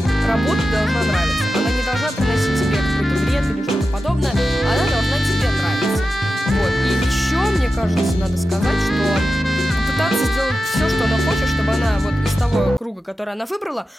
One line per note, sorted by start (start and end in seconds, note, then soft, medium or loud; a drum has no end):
0.03 0.26 G#1 loud
0.03 1.50 G#3 medium
0.03 1.50 C4 medium
0.03 1.51 D#4 medium
0.03 kick loud
0.03 open hi-hat medium
0.03 shaker medium
0.07 0.36 G4 medium
0.07 1.52 A#4 medium
0.07 1.52 G5 medium
0.21 shaker medium
0.33 1.34 D#2 medium
0.33 0.89 G#4 loud
0.47 open hi-hat medium
0.47 high bongo medium
0.47 shaker medium
0.59 kick loud
0.59 cross-stick medium
0.59 open hi-hat medium
0.59 shaker medium
0.74 shaker medium
0.88 1.16 C5 loud
1.01 open hi-hat medium
1.01 high bongo medium
1.01 shaker medium
1.12 1.43 D#5 loud
1.12 kick loud
1.12 open hi-hat medium
1.12 shaker medium
1.29 shaker medium
1.39 1.94 C5 loud
1.39 mid tom medium
1.54 1.67 G#3 medium
1.54 1.67 C4 medium
1.54 1.68 D#4 medium
1.54 1.68 G4 medium
1.54 1.68 A#4 medium
1.54 cross-stick medium
1.54 open hi-hat medium
1.54 high bongo medium
1.54 shaker medium
1.66 kick loud
1.66 open hi-hat medium
1.66 shaker medium
1.82 shaker soft
1.93 2.07 A#4 medium
1.93 mid tom medium
2.07 open hi-hat medium
2.07 shaker medium
2.18 2.40 G1 loud
2.18 3.64 G3 medium
2.18 3.65 C4 medium
2.18 3.66 D4 medium
2.18 kick loud
2.18 open hi-hat medium
2.18 shaker medium
2.22 3.66 F4 medium
2.22 2.77 A4 loud
2.22 3.67 A4 medium
2.35 mid tom medium
2.35 shaker soft
2.47 3.49 D2 medium
2.61 mid tom medium
2.61 open hi-hat medium
2.61 high bongo medium
2.61 shaker medium
2.73 3.01 G4 medium
2.73 kick loud
2.73 cross-stick medium
2.73 open hi-hat medium
2.73 shaker medium
2.89 shaker medium
3.02 3.51 F4 medium
3.15 open hi-hat medium
3.15 high bongo medium
3.15 shaker medium
3.27 kick loud
3.27 open hi-hat medium
3.27 shaker medium
3.43 shaker soft
3.67 3.81 G3 medium
3.67 3.81 C4 medium
3.67 3.82 D4 medium
3.67 3.82 F4 medium
3.67 3.83 G4 medium
3.67 cross-stick medium
3.67 open hi-hat medium
3.67 shaker medium
3.81 kick loud
3.81 open hi-hat medium
3.81 shaker medium
3.96 shaker soft
4.08 4.28 C2 loud
4.22 open hi-hat medium
4.22 high bongo medium
4.22 shaker medium
4.32 4.54 C2 loud
4.32 5.78 G3 medium
4.32 5.79 C4 medium
4.32 5.80 D4 medium
4.32 kick loud
4.32 open hi-hat medium
4.32 shaker medium
4.36 5.80 E4 medium
4.36 4.64 G4 loud
4.36 5.81 B4 medium
4.50 shaker medium
4.62 5.63 G1 medium
4.62 5.45 A4 loud
4.76 open hi-hat medium
4.76 high bongo medium
4.76 shaker medium
4.87 kick loud
4.87 cross-stick medium
4.87 open hi-hat medium
4.87 shaker medium
5.03 shaker medium
5.29 open hi-hat medium
5.29 high bongo soft
5.29 shaker medium
5.40 5.96 G4 loud
5.40 kick loud
5.40 open hi-hat medium
5.40 shaker medium
5.57 shaker soft
5.67 mid tom medium
5.82 5.95 G3 medium
5.82 5.96 C4 medium
5.82 5.96 D4 medium
5.82 5.96 E4 medium
5.82 5.97 A4 medium
5.82 cross-stick medium
5.82 open hi-hat medium
5.82 high bongo medium
5.82 shaker medium
5.95 6.52 G4 loud
5.95 kick loud
5.95 open hi-hat medium
5.95 shaker medium
6.10 shaker medium
6.22 mid tom medium
6.37 open hi-hat medium
6.37 shaker medium
6.46 6.69 F1 loud
6.46 7.92 G3 medium
6.46 7.93 C4 medium
6.46 7.94 E4 medium
6.46 kick loud
6.46 open hi-hat medium
6.46 shaker medium
6.50 7.95 F4 medium
6.50 7.03 A4 loud
6.50 7.95 A4 medium
6.63 mid tom medium
6.63 shaker medium
6.76 7.77 C2 medium
6.90 open hi-hat medium
6.90 high bongo medium
6.90 shaker medium
7.02 7.79 A4 medium
7.02 kick medium
7.02 cross-stick medium
7.02 open hi-hat medium
7.02 shaker medium
7.17 shaker soft
7.44 open hi-hat medium
7.44 high bongo soft
7.44 shaker medium
7.55 kick loud
7.55 open hi-hat medium
7.55 shaker medium
7.71 shaker soft
7.83 8.58 F2 medium
7.96 8.10 G3 medium
7.96 8.10 C4 medium
7.96 8.11 E4 medium
7.96 8.11 F4 medium
7.96 8.11 G4 loud
7.96 cross-stick medium
7.96 open hi-hat medium
7.96 shaker medium
8.09 kick loud
8.09 open hi-hat medium
8.09 shaker medium
8.25 shaker medium
8.50 open hi-hat medium
8.50 high bongo medium
8.50 shaker medium
8.60 8.83 G#1 loud
8.60 10.07 G#3 medium
8.60 10.07 C4 medium
8.60 10.08 D#4 medium
8.60 8.91 G4 loud
8.60 kick loud
8.60 open hi-hat medium
8.60 shaker medium
8.65 10.09 G4 medium
8.65 10.09 A#4 medium
8.78 shaker soft
8.90 9.92 D#2 medium
8.90 9.19 G#4 loud
9.04 open hi-hat medium
9.04 high bongo medium
9.04 shaker medium
9.15 9.44 C5 loud
9.15 kick loud
9.15 cross-stick medium
9.15 open hi-hat medium
9.15 shaker medium
9.32 shaker soft
9.44 9.73 C5 loud
9.58 open hi-hat medium
9.58 high bongo soft
9.58 shaker medium
9.70 10.53 G4 medium
9.70 kick loud
9.70 open hi-hat medium
9.70 shaker medium
9.85 shaker soft
9.96 mid tom medium
10.10 10.24 G#3 medium
10.10 10.24 C4 medium
10.10 10.25 D#4 medium
10.10 10.25 G4 medium
10.10 10.25 A#4 medium
10.10 cross-stick medium
10.10 open hi-hat medium
10.10 high bongo medium
10.10 shaker medium
10.23 kick loud
10.23 open hi-hat medium
10.23 shaker medium
10.39 shaker soft
10.50 12.39 A4 loud
10.50 mid tom medium
10.65 open hi-hat medium
10.65 shaker medium
10.74 10.97 G1 loud
10.74 12.21 G3 medium
10.74 12.22 C4 medium
10.74 12.22 D4 medium
10.74 kick loud
10.74 open hi-hat medium
10.74 shaker medium
10.78 12.23 F4 medium
10.78 12.24 A4 medium
10.92 mid tom medium
10.92 high bongo soft
10.92 shaker medium
11.04 12.06 D2 medium
11.19 open hi-hat medium
11.19 high bongo medium
11.19 shaker medium
11.30 kick medium
11.30 cross-stick medium
11.30 shaker medium
11.46 shaker soft
11.72 open hi-hat medium
11.72 high bongo soft
11.72 shaker medium
11.83 kick loud
11.83 open hi-hat medium
11.83 shaker medium
11.99 shaker medium
12.11 12.65 G1 medium
12.26 cross-stick medium
12.26 open hi-hat medium
12.26 shaker medium
12.38 kick loud
12.38 open hi-hat medium
12.38 shaker medium
12.52 12.61 G3 medium
12.52 12.62 C4 medium
12.52 12.62 D4 medium
12.52 12.62 F4 medium
12.52 12.63 B4 loud
12.52 mid tom medium
12.52 shaker medium
12.64 12.76 C2 loud
12.64 12.77 G3 medium
12.64 12.77 C4 medium
12.64 12.77 D4 medium
12.64 12.77 F4 medium
12.64 12.77 B4 medium